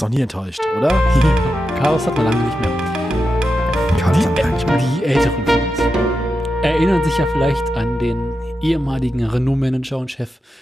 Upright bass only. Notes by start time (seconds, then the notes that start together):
0.89 A#1
1.37 F2
1.85 C2
2.63 F2
3.11 A#1
3.89 F2
4.36 A#1
4.67 A#1
5.15 A#1
5.47 A#1
5.79 A#1
5.95 A#1